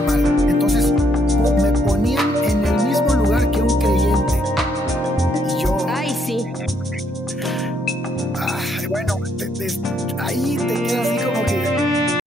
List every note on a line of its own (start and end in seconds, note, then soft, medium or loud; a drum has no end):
0.00 0.19 C3 medium
0.00 0.20 F3 medium
0.00 0.21 A#3 medium
0.00 0.21 D4 medium
0.00 3.34 D4 medium
0.00 0.95 A#4 medium
0.00 3.34 F5 medium
0.00 0.95 G5 medium
0.08 0.29 G1 medium
0.08 0.36 D4 loud
0.08 cabasa medium
0.23 0.34 C3 loud
0.23 0.34 F3 medium
0.23 0.35 A#3 medium
0.23 0.35 D4 loud
0.23 darbuka tek soft
0.23 cabasa soft
0.38 0.49 F1 medium
0.38 0.53 F4 loud
0.38 cabasa soft
0.54 0.67 G4 medium
0.68 0.89 G1 medium
0.68 cabasa medium
0.84 0.98 A#4 medium
0.84 darbuka ka medium
0.84 cabasa soft
0.96 1.80 A#1 loud
0.96 2.59 C3 medium
0.96 2.60 F3 medium
0.96 2.61 A#3 medium
0.96 3.36 A#4 medium
0.96 5.74 A#5 medium
0.96 kick loud
0.96 cabasa soft
1.00 2.62 D4 medium
1.14 darbuka tek medium
1.14 cabasa soft
1.27 1.43 F5 medium
1.27 cabasa medium
1.44 1.57 D5 medium
1.44 darbuka ka soft
1.44 cabasa soft
1.57 1.86 D4 loud
1.57 cabasa soft
1.75 darbuka tek medium
1.75 cabasa soft
1.87 1.99 G#1 medium
1.87 2.03 F4 medium
1.87 kick loud
1.87 darbuka dum medium
1.87 cabasa medium
2.04 2.17 A#4 medium
2.04 kick medium
2.04 cabasa soft
2.18 clap medium
2.18 cabasa soft
2.34 2.76 D5 medium
2.34 cabasa soft
2.48 kick medium
2.48 darbuka ka medium
2.48 cabasa medium
2.63 2.73 D2 loud
2.63 2.74 C3 medium
2.63 2.74 F3 medium
2.63 2.74 A#3 medium
2.63 2.75 D4 loud
2.63 darbuka ka soft
2.63 cabasa soft
2.78 2.94 F5 medium
2.78 cabasa soft
2.94 3.07 D5 medium
3.08 4.20 C2 medium
3.08 3.36 D4 medium
3.08 cabasa medium
3.24 darbuka tek medium
3.24 cabasa soft
3.35 4.84 C3 medium
3.35 4.85 F3 medium
3.35 4.85 A#3 medium
3.35 5.76 D#4 medium
3.35 3.53 G4 loud
3.35 5.76 C5 medium
3.35 5.76 G5 medium
3.35 kick loud
3.35 cabasa soft
3.40 4.86 D#4 medium
3.54 3.67 A#4 medium
3.54 darbuka tek medium
3.54 cabasa soft
3.69 cabasa medium
3.84 4.26 C5 medium
3.84 darbuka ka soft
3.84 cabasa soft
3.99 cabasa soft
4.14 darbuka tek medium
4.14 cabasa soft
4.28 4.39 A#1 medium
4.28 4.44 D#5 medium
4.28 kick medium
4.28 darbuka ka soft
4.28 darbuka dum medium
4.28 cabasa medium
4.44 4.57 C5 medium
4.44 cabasa soft
4.58 4.73 D#4 medium
4.58 kick loud
4.58 clap medium
4.58 cabasa soft
4.75 cabasa soft
4.85 5.73 C3 medium
4.85 5.74 F3 medium
4.85 5.75 A#3 medium
4.85 5.03 G5 medium
4.85 kick medium
4.85 cabasa medium
4.90 5.75 D#4 loud
5.03 5.12 C5 medium
5.03 darbuka tek soft
5.03 cabasa soft
5.18 5.29 F2 medium
5.18 cabasa soft
5.34 5.42 D#4 loud
5.34 cabasa soft
5.49 cabasa medium
5.64 5.73 G1 medium
5.64 darbuka ka medium
5.64 cabasa soft
5.75 7.39 C3 medium
5.75 8.16 D#3 medium
5.75 7.40 F3 medium
5.75 8.15 G#3 medium
5.75 7.41 A#3 medium
5.75 8.16 C4 medium
5.75 7.41 D#4 medium
5.75 12.20 F4 medium
5.75 8.16 C5 medium
5.75 cabasa soft
5.94 darbuka tek medium
5.94 cabasa soft
6.09 cabasa medium
6.25 darbuka ka soft
6.25 cabasa soft
6.39 cabasa soft
6.55 darbuka tek medium
6.55 cabasa soft
6.68 darbuka dum medium
6.68 cabasa medium
6.85 cabasa soft
6.98 cabasa soft
7.15 cabasa soft
7.27 darbuka ka medium
7.27 cabasa medium
7.43 7.54 C3 medium
7.43 7.54 F3 medium
7.43 7.54 A#3 medium
7.43 7.55 D#4 medium
7.43 darbuka ka soft
7.43 cabasa soft
7.58 cabasa soft
7.88 cabasa medium
7.88 claves medium
8.05 darbuka tek medium
8.05 cabasa soft
8.15 9.79 G2 medium
8.15 12.20 A#2 medium
8.15 9.80 C3 medium
8.15 9.80 F3 medium
8.15 10.56 G3 medium
8.15 12.20 A#3 medium
8.15 9.81 A#3 medium
8.15 12.20 A#4 medium
8.15 cabasa soft
8.20 9.81 D4 medium
8.35 darbuka tek medium
8.35 cabasa soft
8.48 cabasa medium
8.48 claves soft
8.65 cabasa soft
8.79 cabasa soft
8.94 darbuka tek medium
8.94 cabasa soft
9.07 darbuka dum medium
9.07 cabasa medium
9.25 cabasa soft
9.39 cabasa soft
9.55 cabasa soft
9.69 cabasa medium
9.83 9.94 G2 medium
9.83 9.94 C3 medium
9.83 9.94 F3 medium
9.83 9.95 A#3 medium
9.83 9.95 D4 medium
9.83 darbuka tek soft
9.83 cabasa soft
9.98 cabasa soft
10.28 cabasa medium
10.44 darbuka ka medium
10.44 cabasa soft
10.56 12.20 C3 medium
10.56 12.20 F3 medium
10.56 11.19 A#3 medium
10.56 12.20 A#3 medium
10.56 10.73 F4 medium
10.56 cabasa soft
10.60 12.20 D4 medium
10.74 10.87 A#4 medium
10.74 darbuka tek medium
10.74 cabasa soft
10.88 cabasa medium
11.04 11.46 D5 medium
11.04 darbuka ka soft
11.04 cabasa soft
11.17 11.79 C4 medium
11.17 cabasa soft
11.35 darbuka tek medium
11.35 cabasa soft
11.47 11.64 F5 medium
11.47 darbuka dum medium
11.47 cabasa medium
11.64 11.77 D5 medium
11.64 cabasa soft
11.77 12.20 D4 loud
11.77 12.06 D4 medium
11.77 cabasa soft
11.95 cabasa soft
12.08 12.20 F4 loud
12.08 darbuka ka medium
12.08 cabasa medium